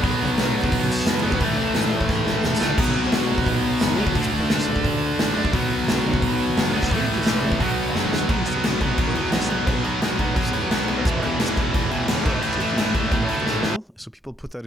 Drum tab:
CC |----------------|----------------|x---------------|----------------|
HH |o---o---o---o---|o---o-----------|----o---o---o---|o---o---o---o---|
SD |----o-------o---|----o---o-o-o-o-|----o-------o---|----o-------o---|
BD |o------oo------o|o------oo-------|o------oo------o|o------oo------o|

CC |----------------|----------------|x-x-x-x-x-x-x-x-|x-x-x-x-x-x-x-x-|
HH |o---o---o---o---|o---o---o-------|----------------|----------------|
SD |----o-------o---|----o-------o-o-|----o-------o---|----o-------o---|
BD |o------oo------o|o------oo-------|o-----o-o-------|o-----o-o-------|

CC |x-x-x-x-x-x-x-x-|x-x-x-x-x-x-----|
HH |----------------|----------------|
SD |----o-------o---|----o-------o-o-|
BD |o-----o-o-----o-|------o-o-------|